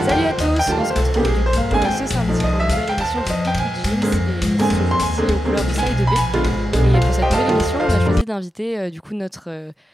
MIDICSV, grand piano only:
0, 0, Header, 1, 2, 480
1, 0, Start_track
1, 0, Tempo, 288462
1, 160, Time_signature, 4, 2, 24, 8
1, 13665, End_track
2, 0, Start_track
2, 0, Title_t, "Grand piano"
2, 0, Program_c, 0, 0
2, 0, Note_on_c, 0, 51, 70
2, 0, Note_on_c, 0, 55, 58
2, 0, Note_on_c, 0, 57, 56
2, 0, Note_on_c, 0, 65, 71
2, 187, Note_on_c, 0, 79, 103
2, 390, Note_off_c, 0, 51, 0
2, 392, Note_off_c, 0, 55, 0
2, 399, Note_off_c, 0, 57, 0
2, 401, Note_off_c, 0, 65, 0
2, 463, Note_off_c, 0, 79, 0
2, 498, Note_on_c, 0, 72, 75
2, 655, Note_off_c, 0, 72, 0
2, 674, Note_on_c, 0, 75, 80
2, 946, Note_off_c, 0, 75, 0
2, 987, Note_on_c, 0, 79, 111
2, 1124, Note_on_c, 0, 51, 62
2, 1134, Note_on_c, 0, 55, 60
2, 1140, Note_off_c, 0, 79, 0
2, 1143, Note_on_c, 0, 57, 55
2, 1148, Note_on_c, 0, 65, 61
2, 1177, Note_on_c, 0, 81, 93
2, 1304, Note_off_c, 0, 81, 0
2, 1342, Note_on_c, 0, 77, 88
2, 1390, Note_off_c, 0, 51, 0
2, 1395, Note_off_c, 0, 55, 0
2, 1399, Note_off_c, 0, 57, 0
2, 1402, Note_off_c, 0, 65, 0
2, 1467, Note_off_c, 0, 77, 0
2, 1501, Note_on_c, 0, 72, 86
2, 1627, Note_off_c, 0, 72, 0
2, 1631, Note_on_c, 0, 69, 72
2, 1905, Note_off_c, 0, 69, 0
2, 1906, Note_on_c, 0, 50, 64
2, 1911, Note_on_c, 0, 58, 64
2, 1924, Note_on_c, 0, 60, 62
2, 1933, Note_on_c, 0, 68, 69
2, 1944, Note_on_c, 0, 67, 76
2, 2065, Note_off_c, 0, 50, 0
2, 2068, Note_off_c, 0, 58, 0
2, 2075, Note_off_c, 0, 60, 0
2, 2079, Note_off_c, 0, 68, 0
2, 2098, Note_off_c, 0, 67, 0
2, 2136, Note_on_c, 0, 68, 84
2, 2398, Note_off_c, 0, 68, 0
2, 2430, Note_on_c, 0, 72, 106
2, 2581, Note_off_c, 0, 72, 0
2, 2624, Note_on_c, 0, 77, 77
2, 2849, Note_on_c, 0, 50, 72
2, 2849, Note_on_c, 0, 58, 64
2, 2862, Note_on_c, 0, 60, 74
2, 2873, Note_on_c, 0, 68, 83
2, 2881, Note_off_c, 0, 77, 0
2, 2896, Note_on_c, 0, 80, 112
2, 3017, Note_off_c, 0, 50, 0
2, 3017, Note_off_c, 0, 58, 0
2, 3023, Note_off_c, 0, 60, 0
2, 3029, Note_off_c, 0, 68, 0
2, 3054, Note_off_c, 0, 80, 0
2, 3075, Note_on_c, 0, 79, 100
2, 3243, Note_off_c, 0, 79, 0
2, 3800, Note_on_c, 0, 53, 69
2, 3811, Note_on_c, 0, 57, 66
2, 3814, Note_on_c, 0, 63, 58
2, 3827, Note_on_c, 0, 69, 73
2, 4060, Note_on_c, 0, 75, 91
2, 4319, Note_off_c, 0, 75, 0
2, 4324, Note_on_c, 0, 76, 107
2, 4434, Note_off_c, 0, 53, 0
2, 4440, Note_off_c, 0, 57, 0
2, 4441, Note_off_c, 0, 63, 0
2, 4448, Note_off_c, 0, 69, 0
2, 4487, Note_off_c, 0, 76, 0
2, 4530, Note_on_c, 0, 77, 91
2, 4794, Note_off_c, 0, 77, 0
2, 4814, Note_on_c, 0, 79, 90
2, 4973, Note_off_c, 0, 79, 0
2, 4996, Note_on_c, 0, 81, 103
2, 5267, Note_off_c, 0, 81, 0
2, 5284, Note_on_c, 0, 72, 75
2, 5447, Note_off_c, 0, 72, 0
2, 5496, Note_on_c, 0, 75, 78
2, 5758, Note_off_c, 0, 75, 0
2, 5779, Note_on_c, 0, 79, 96
2, 5935, Note_off_c, 0, 79, 0
2, 5971, Note_on_c, 0, 80, 90
2, 6670, Note_off_c, 0, 80, 0
2, 6681, Note_on_c, 0, 50, 71
2, 6685, Note_on_c, 0, 58, 67
2, 6694, Note_on_c, 0, 60, 65
2, 6702, Note_on_c, 0, 68, 78
2, 6853, Note_off_c, 0, 50, 0
2, 6855, Note_off_c, 0, 58, 0
2, 6859, Note_off_c, 0, 60, 0
2, 6864, Note_off_c, 0, 68, 0
2, 7633, Note_on_c, 0, 50, 78
2, 7637, Note_on_c, 0, 58, 70
2, 7641, Note_on_c, 0, 60, 75
2, 7647, Note_on_c, 0, 68, 81
2, 7677, Note_on_c, 0, 80, 88
2, 8114, Note_off_c, 0, 80, 0
2, 8173, Note_on_c, 0, 84, 117
2, 8271, Note_off_c, 0, 50, 0
2, 8272, Note_off_c, 0, 58, 0
2, 8275, Note_off_c, 0, 60, 0
2, 8278, Note_off_c, 0, 68, 0
2, 8332, Note_off_c, 0, 84, 0
2, 8353, Note_on_c, 0, 80, 84
2, 8610, Note_on_c, 0, 50, 86
2, 8614, Note_on_c, 0, 58, 78
2, 8621, Note_on_c, 0, 60, 73
2, 8629, Note_on_c, 0, 68, 86
2, 8778, Note_off_c, 0, 50, 0
2, 8779, Note_off_c, 0, 58, 0
2, 8783, Note_off_c, 0, 60, 0
2, 8787, Note_off_c, 0, 68, 0
2, 9061, Note_off_c, 0, 80, 0
2, 9071, Note_on_c, 0, 58, 69
2, 9073, Note_on_c, 0, 50, 75
2, 9088, Note_on_c, 0, 60, 74
2, 9097, Note_on_c, 0, 68, 78
2, 9248, Note_off_c, 0, 58, 0
2, 9249, Note_off_c, 0, 50, 0
2, 9256, Note_off_c, 0, 60, 0
2, 9260, Note_off_c, 0, 68, 0
2, 9616, Note_on_c, 0, 80, 103
2, 10044, Note_off_c, 0, 80, 0
2, 10106, Note_on_c, 0, 83, 113
2, 10259, Note_off_c, 0, 83, 0
2, 10277, Note_on_c, 0, 80, 88
2, 10537, Note_on_c, 0, 50, 80
2, 10544, Note_on_c, 0, 56, 74
2, 10546, Note_on_c, 0, 59, 70
2, 10555, Note_on_c, 0, 65, 89
2, 10700, Note_off_c, 0, 50, 0
2, 10704, Note_off_c, 0, 56, 0
2, 10705, Note_off_c, 0, 59, 0
2, 10709, Note_off_c, 0, 65, 0
2, 10983, Note_off_c, 0, 80, 0
2, 11193, Note_on_c, 0, 50, 81
2, 11202, Note_on_c, 0, 56, 76
2, 11212, Note_on_c, 0, 59, 71
2, 11220, Note_on_c, 0, 68, 81
2, 11464, Note_off_c, 0, 50, 0
2, 11468, Note_off_c, 0, 56, 0
2, 11473, Note_off_c, 0, 59, 0
2, 11477, Note_off_c, 0, 68, 0
2, 11541, Note_on_c, 0, 77, 93
2, 11546, Note_on_c, 0, 69, 70
2, 11550, Note_on_c, 0, 65, 72
2, 11550, Note_on_c, 0, 72, 70
2, 11966, Note_off_c, 0, 77, 0
2, 11969, Note_off_c, 0, 69, 0
2, 11971, Note_off_c, 0, 65, 0
2, 11971, Note_off_c, 0, 72, 0
2, 12018, Note_on_c, 0, 79, 98
2, 12019, Note_on_c, 0, 75, 76
2, 12027, Note_on_c, 0, 67, 80
2, 12030, Note_on_c, 0, 72, 84
2, 12174, Note_off_c, 0, 75, 0
2, 12174, Note_off_c, 0, 79, 0
2, 12179, Note_off_c, 0, 67, 0
2, 12180, Note_off_c, 0, 72, 0
2, 12191, Note_on_c, 0, 81, 107
2, 12200, Note_on_c, 0, 69, 84
2, 12206, Note_on_c, 0, 75, 84
2, 12206, Note_on_c, 0, 77, 86
2, 12443, Note_on_c, 0, 51, 83
2, 12445, Note_on_c, 0, 55, 68
2, 12454, Note_on_c, 0, 57, 70
2, 12466, Note_on_c, 0, 65, 83
2, 12613, Note_off_c, 0, 51, 0
2, 12614, Note_off_c, 0, 55, 0
2, 12619, Note_off_c, 0, 57, 0
2, 12625, Note_off_c, 0, 65, 0
2, 12899, Note_off_c, 0, 81, 0
2, 12904, Note_off_c, 0, 69, 0
2, 12907, Note_off_c, 0, 75, 0
2, 12907, Note_off_c, 0, 77, 0
2, 12975, Note_on_c, 0, 77, 96
2, 12976, Note_on_c, 0, 72, 79
2, 12980, Note_on_c, 0, 65, 70
2, 12980, Note_on_c, 0, 69, 78
2, 13395, Note_on_c, 0, 50, 79
2, 13403, Note_off_c, 0, 77, 0
2, 13404, Note_off_c, 0, 72, 0
2, 13405, Note_on_c, 0, 58, 66
2, 13406, Note_off_c, 0, 65, 0
2, 13406, Note_off_c, 0, 69, 0
2, 13408, Note_on_c, 0, 55, 67
2, 13422, Note_on_c, 0, 62, 83
2, 13665, Note_off_c, 0, 50, 0
2, 13665, Note_off_c, 0, 55, 0
2, 13665, Note_off_c, 0, 58, 0
2, 13665, Note_off_c, 0, 62, 0
2, 13665, End_track
0, 0, End_of_file